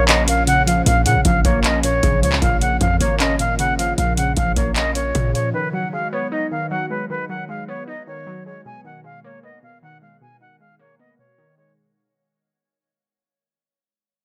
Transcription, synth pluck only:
0.00 0.27 A#2 medium
0.00 0.46 C#3 medium
0.00 0.66 F3 medium
0.00 0.86 A#3 loud
0.08 1.06 C#4 medium
0.28 0.85 A#2 medium
0.47 1.05 C#3 medium
0.67 1.24 F3 medium
0.86 1.83 A#2 medium
1.06 2.02 C#3 medium
1.26 2.21 F3 medium
1.45 2.42 A#3 loud
1.64 2.62 C#4 medium
1.84 2.42 A#2 medium
2.03 2.61 C#3 loud
2.23 2.80 F3 medium
2.43 3.39 A#2 medium
2.62 3.58 C#3 medium
2.81 3.78 F3 medium
3.01 3.98 A#3 loud
3.20 4.18 C#4 medium
3.40 3.97 A#2 medium
3.59 4.17 C#3 medium
3.79 4.36 F3 medium
3.98 4.94 A#2 medium
4.18 5.14 C#3 medium
4.37 5.33 F3 medium
4.57 5.54 A#3 loud
4.76 5.54 C#4 medium
4.95 5.54 A#2 medium
5.15 5.54 C#3 medium
5.34 5.54 F3 medium
5.54 6.50 D#3 medium
5.73 6.70 F#3 medium
5.93 6.89 G#3 medium
6.13 7.10 B3 loud
6.32 7.29 D#4 medium
6.51 7.09 D#3 medium
6.71 7.28 F#3 medium
6.90 7.48 G#3 medium
7.10 8.06 D#3 medium
7.29 8.25 F#3 medium
7.49 8.45 G#3 medium
7.68 8.66 B3 loud
7.88 8.66 D#4 medium
8.07 8.66 D#3 medium
8.27 8.66 F#3 medium
8.46 8.66 G#3 medium
8.66 9.62 B2 medium
8.84 9.81 D#3 medium
9.04 10.00 G#3 medium
9.24 10.22 A#3 loud
9.43 10.41 B3 medium
9.63 10.20 B2 medium
9.83 10.40 D#3 medium
10.02 10.59 G#3 medium
10.21 11.18 B2 medium
10.41 11.37 D#3 medium
10.60 11.57 G#3 medium
10.79 11.77 A#3 loud
10.99 11.77 B3 medium
11.19 11.77 B2 medium
11.38 11.77 D#3 loud
11.58 11.77 G#3 medium

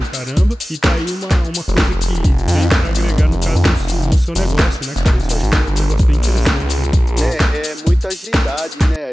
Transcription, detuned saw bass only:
1.68 2.13 F1 loud
2.15 2.23 D#1 medium
2.24 2.46 F1 loud
2.48 2.83 F2 loud
2.85 3.17 G#1 loud
3.18 3.53 F1 loud
3.55 3.77 F2 loud
3.79 4.10 F1 loud
4.35 4.57 F1 loud
4.59 4.70 F1 loud
4.96 5.04 F1 loud
5.06 5.41 D#1 loud
5.43 5.64 G#1 loud
5.66 5.88 G1 loud
5.90 5.98 G#1 loud
5.99 6.21 A#1 loud
6.23 6.58 A#1 loud
6.60 6.92 C#2 loud
6.93 7.28 A#1 loud

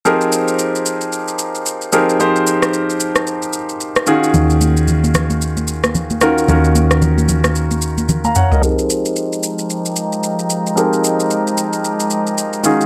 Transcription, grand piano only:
0.05 0.92 F3 medium
0.05 0.92 C4 medium
0.05 0.92 D#4 medium
0.05 0.92 G4 medium
0.05 0.92 G#4 medium
0.05 0.93 A#4 medium
1.92 2.15 F3 medium
1.92 2.15 C4 medium
1.92 2.15 D#4 medium
1.92 2.16 G4 medium
1.92 2.16 G#4 medium
1.92 2.16 A#4 medium
2.19 3.06 F3 medium
2.19 3.06 C4 medium
2.19 3.06 D#4 medium
2.19 3.07 G4 medium
2.19 3.07 G#4 medium
2.19 3.07 C5 medium
4.07 4.94 D#3 medium
4.07 4.94 C#4 medium
4.07 4.94 F4 medium
4.07 4.94 F#4 medium
4.07 4.94 G#4 medium
6.21 6.44 D#3 medium
6.21 6.44 C#4 medium
6.21 6.44 F4 medium
6.21 6.44 F#4 medium
6.21 6.44 A#4 medium
6.48 7.35 D#3 medium
6.48 7.35 C#4 medium
6.48 7.35 F4 medium
6.48 7.35 F#4 medium
6.48 7.35 A#4 medium
8.25 8.36 F5 medium
8.25 8.35 A#5 medium
8.36 8.51 C#5 medium
8.36 8.51 F#5 medium
8.51 8.63 A#4 medium
8.51 8.77 D#5 medium
8.61 10.72 F3 medium
8.61 10.73 C4 medium
8.61 10.73 D#4 medium
8.61 10.73 G4 medium
8.61 10.73 G#4 medium
8.61 10.74 A#4 medium
10.76 12.60 F3 medium
10.76 12.60 C4 medium
10.76 12.61 D#4 medium
10.76 12.61 G4 medium
10.76 12.61 G#4 medium
10.76 12.61 A#4 medium
12.63 12.85 D#3 medium
12.63 12.85 C#4 medium
12.63 12.85 F4 medium
12.63 12.85 F#4 medium
12.63 12.85 G#4 medium

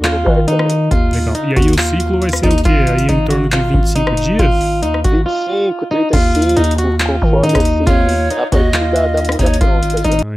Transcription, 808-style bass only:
0.00 0.23 D#2 loud
0.26 0.89 D#3 loud
0.91 1.33 D#2 loud
1.57 2.40 D#2 loud
2.43 2.64 D#2 loud
2.65 3.07 G#1 loud
3.09 3.71 G#1 loud
3.74 4.09 G#1 loud
4.07 4.38 F#1 loud
4.39 4.84 G#1 loud
4.83 5.03 D#2 loud
5.04 5.25 G#1 loud
6.13 6.55 D#2 loud
6.57 7.19 D#2 loud
7.22 7.54 D#3 loud
7.55 7.86 D#2 loud
7.87 8.29 D#2 loud
8.52 9.36 D#2 loud
9.39 9.60 D#2 loud
9.61 10.03 G#1 loud
10.04 10.23 G#1 loud

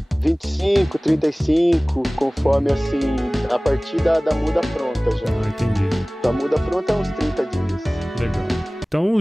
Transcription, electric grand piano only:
2.69 3.14 A3 medium
2.69 3.14 G#4 medium
2.69 3.14 C#5 loud
3.18 3.62 A3 medium
3.18 3.62 G#4 medium
3.18 3.62 F#5 medium
3.66 3.95 A3 medium
3.66 3.95 G#4 medium
3.66 3.95 C#5 medium
3.98 4.06 A3 loud
3.98 4.06 G#4 medium
3.98 4.06 C#5 loud
4.30 4.75 A3 medium
4.30 4.75 C#5 loud
4.30 4.75 G#5 medium
4.79 4.87 A3 medium
4.79 4.87 G#4 medium
4.79 4.87 C#5 medium
5.27 5.72 A3 medium
5.27 5.72 F#4 medium
5.27 5.72 E5 loud
5.76 6.20 A3 medium
5.76 6.20 F#4 medium
5.76 6.20 G#5 medium
6.24 6.53 A3 medium
6.24 6.53 F#4 medium
6.24 6.53 E5 medium
6.56 6.64 A3 loud
6.56 6.64 F#4 medium
6.56 6.64 E5 loud
6.89 7.33 A3 medium
6.89 7.33 F#4 medium
6.89 7.33 E5 loud
7.37 7.45 A3 medium
7.37 7.45 F#4 medium
7.37 7.45 E5 medium
7.86 8.30 G#3 loud
7.86 8.30 E4 medium
7.86 8.30 D5 loud
8.34 8.78 G#3 medium
8.34 8.78 E4 medium
8.34 8.78 F#5 medium

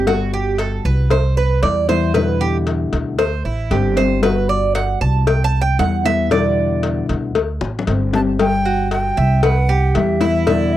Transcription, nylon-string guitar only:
0.06 1.11 G3 medium
0.06 1.10 B3 medium
0.06 1.11 F#4 medium
1.11 muted nylon-string guitar stroke medium
1.62 1.88 E3 medium
1.62 1.88 G3 medium
1.62 1.88 B3 medium
1.62 1.87 E4 medium
1.88 2.15 E3 medium
1.88 2.14 G3 medium
1.88 2.14 B3 medium
1.88 2.14 E4 medium
2.14 3.18 B2 medium
2.14 3.18 D3 medium
2.14 3.19 G3 medium
2.14 3.19 B3 medium
2.14 3.19 E4 medium
3.19 muted nylon-string guitar stroke medium
3.70 3.96 D3 medium
3.70 3.96 G3 medium
3.70 3.96 C4 medium
3.70 3.95 G4 medium
3.96 4.20 G3 medium
3.96 4.22 C4 medium
3.96 4.22 G4 medium
4.21 5.27 G3 medium
4.21 5.26 B3 medium
4.21 5.27 F#4 medium
5.26 muted nylon-string guitar stroke medium
5.78 6.04 E3 soft
5.78 6.04 G3 medium
5.78 6.04 B3 medium
5.78 6.03 E4 medium
6.04 6.30 E3 medium
6.04 6.31 G3 medium
6.04 6.30 B3 medium
6.04 6.30 E4 medium
6.29 7.33 B2 medium
6.29 7.34 D3 medium
6.29 7.34 G3 medium
6.29 7.35 B3 medium
6.29 7.35 E4 medium
7.35 muted nylon-string guitar stroke medium
7.87 8.12 D3 medium
7.87 8.13 G3 medium
7.87 8.13 C4 soft
7.87 8.12 G4 medium
8.13 8.38 G3 medium
8.13 8.39 C4 medium
8.13 8.38 G4 medium
8.39 9.43 G3 medium
8.39 9.43 B3 medium
9.43 muted nylon-string guitar stroke medium
9.95 10.20 E3 medium
9.95 10.20 G3 medium
9.95 10.20 B3 medium
9.95 10.19 E4 medium
10.20 10.47 E3 medium
10.20 10.47 G3 medium
10.20 10.46 B3 medium
10.20 10.46 E4 medium
10.46 10.76 B2 medium
10.46 10.76 D3 medium
10.46 10.76 G3 medium
10.46 10.76 B3 medium
10.46 10.76 E4 medium

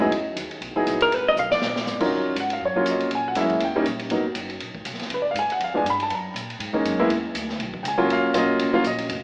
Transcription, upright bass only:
0.00 0.11 G#2 loud
0.11 0.36 E2 medium
0.36 0.60 D#2 loud
0.61 0.70 B1 medium
0.70 0.77 G#1 medium
0.78 0.86 E1 medium
0.86 1.11 A#1 loud
1.12 1.36 G#1 medium
1.36 1.60 B1 medium
1.60 1.85 A#1 medium
1.86 2.10 G#1 medium
2.11 2.35 D#2 medium
2.35 2.60 G#2 loud
2.60 2.85 F#2 medium
2.85 3.10 F2 loud
3.10 3.35 A#2 medium
3.35 3.60 F#2 loud
3.60 3.84 D#2 medium
3.85 4.09 A#1 medium
4.10 4.35 G#1 medium
4.36 4.60 F#1 medium
4.60 4.74 A#1 medium
4.75 muted upright bass stroke soft
4.86 4.96 B1 loud
4.95 5.02 G#1 medium
5.02 5.09 F#1 medium
5.10 5.34 C#2 medium
5.34 5.48 G#2 medium
5.49 muted upright bass stroke soft
5.60 5.84 F2 medium
5.84 6.09 G2 loud
6.10 6.33 F#2 medium
6.34 6.59 A#2 loud
6.59 6.83 G#2 medium
6.84 7.08 F#2 loud
7.08 7.33 E2 medium
7.34 7.59 D2 medium
7.59 7.83 B1 medium
7.84 8.08 C#2 loud
8.09 8.33 D#2 medium
8.33 8.58 B1 loud
8.59 8.72 C#2 medium
8.73 muted upright bass stroke soft
8.84 9.08 A#1 medium
9.09 9.24 F1 medium

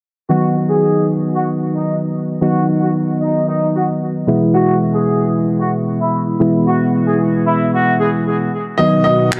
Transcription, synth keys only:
0.29 2.38 D#3 medium
0.29 2.38 F#3 medium
0.29 2.38 B3 medium
0.29 2.38 D#4 medium
2.41 4.24 D#3 medium
2.41 4.24 F#3 medium
2.41 4.24 B3 medium
2.41 4.24 D#4 medium
4.27 6.36 B2 medium
4.27 6.36 E3 medium
4.27 6.36 G#3 medium
4.27 6.36 B3 medium
4.27 6.36 E4 medium
6.40 8.48 B2 medium
6.40 8.48 E3 medium
6.40 8.48 G#3 medium
6.40 8.49 B3 medium
6.40 8.49 E4 medium
8.78 9.40 D#3 medium
8.78 9.40 F#3 medium
8.78 9.40 B3 medium
8.78 9.40 D#4 medium

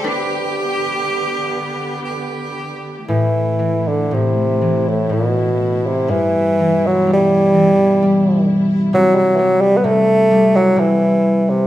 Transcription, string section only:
0.00 3.06 D3 medium
0.00 3.06 G4 medium
0.04 3.07 B3 medium
3.09 6.08 E3 medium
3.09 6.07 A3 soft
3.09 11.66 E4 medium
6.10 8.92 B2 medium
6.10 11.66 G3 medium
8.93 11.66 C3 medium

